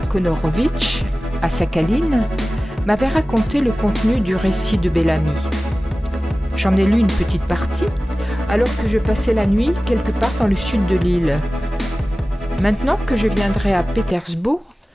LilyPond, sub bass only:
\new Staff \with { instrumentName = "Sub bass" } { \clef bass \time 4/4 \key fis \minor \tempo 4 = 153 e,,4. e,,2~ e,,8 | fis,,4. fis,,2~ fis,,8 | fis,,4. fis,,4. fis,,16 fis,,8. | cis,4. cis,2~ cis,8 |
cis,4. cis,2~ cis,8 | b,,4. b,,2~ b,,8 | b,,4. b,,4. b,,16 b,,8. | e,,4. e,,2~ e,,8 |
e,,4. e,,2~ e,,8 | }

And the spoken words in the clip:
Konorovitch, à Sakhaline, m'avait raconté le contenu du récit de Bellamy. J'en ai lu une petite partie, alors que je passais la nuit quelque part dans le sud de l'île. Maintenant que je viendrai à Pétersbourg,